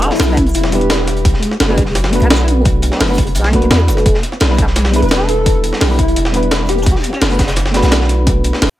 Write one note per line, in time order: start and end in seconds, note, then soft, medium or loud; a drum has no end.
0.00 0.25 G3 medium
0.00 0.26 B3 medium
0.00 0.26 D4 medium
0.00 0.27 E4 medium
0.00 0.28 B4 loud
0.00 closed hi-hat medium
0.10 0.32 E4 loud
0.10 snare medium
0.10 snare soft
0.20 0.56 B1 medium
0.20 snare loud
0.20 closed hi-hat medium
0.20 open hi-hat medium
0.27 0.37 G3 medium
0.27 0.38 B3 medium
0.27 0.38 D4 medium
0.27 0.38 E4 medium
0.27 0.39 B4 medium
0.37 kick loud
0.37 closed hi-hat medium
0.46 closed hi-hat soft
0.55 1.24 E1 medium
0.55 0.61 E4 medium
0.55 closed hi-hat medium
0.64 0.69 E4 medium
0.64 snare medium
0.70 1.23 G3 medium
0.70 1.23 B3 medium
0.70 1.24 D4 medium
0.70 1.22 G4 medium
0.70 closed hi-hat medium
0.74 1.25 E4 medium
0.74 1.25 B4 loud
0.81 closed hi-hat soft
0.90 snare loud
0.90 closed hi-hat medium
1.07 snare soft
1.07 closed hi-hat medium
1.17 closed hi-hat soft
1.25 1.33 B1 loud
1.25 kick loud
1.25 closed hi-hat medium
1.25 closed hi-hat loud
1.34 snare soft
1.43 closed hi-hat medium
1.51 snare soft
1.60 2.20 F#1 medium
1.60 snare loud
1.60 closed hi-hat medium
1.68 1.78 A3 medium
1.68 1.78 B3 medium
1.68 1.78 D4 medium
1.68 1.79 F#4 medium
1.68 1.79 B4 medium
1.68 snare soft
1.78 kick loud
1.78 closed hi-hat medium
1.86 snare soft
1.95 snare medium
1.95 closed hi-hat medium
2.04 snare medium
2.04 snare soft
2.10 3.06 A3 medium
2.10 3.07 B3 medium
2.10 3.07 D4 medium
2.10 closed hi-hat medium
2.14 3.08 F#4 medium
2.14 3.08 B4 medium
2.21 2.90 B1 medium
2.21 closed hi-hat soft
2.30 snare loud
2.30 closed hi-hat medium
2.38 snare medium
2.48 closed hi-hat medium
2.65 kick loud
2.65 closed hi-hat medium
2.82 closed hi-hat medium
2.92 snare medium
2.92 snare soft
3.00 3.37 F#1 loud
3.00 snare loud
3.00 closed hi-hat medium
3.00 open hi-hat medium
3.08 3.18 A3 medium
3.08 3.18 B3 medium
3.08 3.19 D4 medium
3.08 3.19 F#4 medium
3.08 3.19 B4 medium
3.18 kick loud
3.18 closed hi-hat medium
3.27 closed hi-hat soft
3.35 3.70 B1 loud
3.35 closed hi-hat loud
3.35 closed hi-hat medium
3.44 snare medium
3.44 snare soft
3.50 4.03 A3 medium
3.50 4.04 B3 medium
3.50 4.05 D4 medium
3.50 kick medium
3.50 closed hi-hat medium
3.54 4.05 F#4 medium
3.54 4.06 B4 loud
3.62 closed hi-hat soft
3.71 3.90 E2 loud
3.71 snare loud
3.71 closed hi-hat medium
3.88 4.04 F#1 loud
3.88 snare soft
3.88 closed hi-hat medium
3.97 snare soft
3.97 closed hi-hat soft
4.06 4.14 E1 loud
4.06 kick loud
4.06 closed hi-hat medium
4.14 snare soft
4.23 closed hi-hat medium
4.32 snare soft
4.40 5.01 B1 medium
4.40 snare loud
4.40 closed hi-hat medium
4.48 4.58 G3 medium
4.48 4.59 B3 medium
4.48 4.59 D4 medium
4.48 4.59 E4 medium
4.48 4.60 B4 medium
4.48 snare soft
4.58 kick loud
4.58 closed hi-hat medium
4.67 snare soft
4.76 snare medium
4.76 closed hi-hat loud
4.76 closed hi-hat medium
4.84 snare medium
4.84 snare soft
4.91 5.86 G3 medium
4.91 5.87 B3 medium
4.91 5.88 D4 medium
4.91 closed hi-hat medium
4.95 5.89 E4 medium
4.95 5.89 B4 loud
5.02 5.71 E1 medium
5.02 5.27 B4 medium
5.02 closed hi-hat soft
5.11 snare loud
5.11 closed hi-hat medium
5.11 closed hi-hat loud
5.19 snare medium
5.29 5.50 A4 medium
5.29 closed hi-hat medium
5.46 kick loud
5.46 closed hi-hat medium
5.64 closed hi-hat medium
5.73 snare medium
5.73 snare soft
5.81 6.18 B1 medium
5.81 5.97 G4 medium
5.81 snare loud
5.81 closed hi-hat medium
5.81 open hi-hat medium
5.88 5.99 G3 medium
5.88 5.99 B3 medium
5.88 5.99 D4 medium
5.88 6.00 E4 medium
5.88 6.00 B4 medium
5.99 6.20 E4 medium
5.99 kick loud
5.99 closed hi-hat medium
6.08 closed hi-hat soft
6.16 6.85 E1 medium
6.16 closed hi-hat medium
6.16 closed hi-hat loud
6.25 snare medium
6.25 snare soft
6.31 6.84 G3 medium
6.31 6.85 B3 medium
6.31 6.85 D4 medium
6.31 6.86 E4 medium
6.31 closed hi-hat medium
6.36 6.87 B4 loud
6.43 closed hi-hat soft
6.51 snare loud
6.51 closed hi-hat medium
6.69 6.90 G4 medium
6.69 snare soft
6.69 closed hi-hat medium
6.78 closed hi-hat soft
6.86 6.94 B1 loud
6.86 kick loud
6.86 closed hi-hat loud
6.86 closed hi-hat medium
6.95 snare soft
7.04 closed hi-hat medium
7.13 snare soft
7.21 7.82 F#1 medium
7.21 snare loud
7.21 closed hi-hat loud
7.21 closed hi-hat medium
7.29 7.39 A3 medium
7.29 7.40 B3 medium
7.29 7.40 D4 medium
7.29 7.40 F#4 medium
7.29 7.41 B4 medium
7.29 snare soft
7.39 kick loud
7.39 snare medium
7.39 closed hi-hat medium
7.48 snare loud
7.48 closed hi-hat medium
7.56 snare medium
7.56 closed hi-hat loud
7.56 closed hi-hat medium
7.66 snare medium
7.66 snare soft
7.71 8.67 A3 medium
7.71 8.68 B3 medium
7.71 8.69 D4 medium
7.71 snare loud
7.71 closed hi-hat medium
7.75 8.69 F#4 medium
7.75 8.70 B4 loud
7.82 8.52 B1 medium
7.82 snare loud
7.82 closed hi-hat medium
7.82 closed hi-hat soft
7.91 snare loud
7.91 closed hi-hat medium
7.91 closed hi-hat loud
8.01 snare medium
8.09 closed hi-hat medium
8.27 kick loud
8.27 closed hi-hat loud
8.27 closed hi-hat medium
8.44 closed hi-hat medium
8.53 snare medium
8.53 snare soft
8.62 8.70 F#1 medium
8.62 snare loud
8.62 closed hi-hat loud
8.62 open hi-hat medium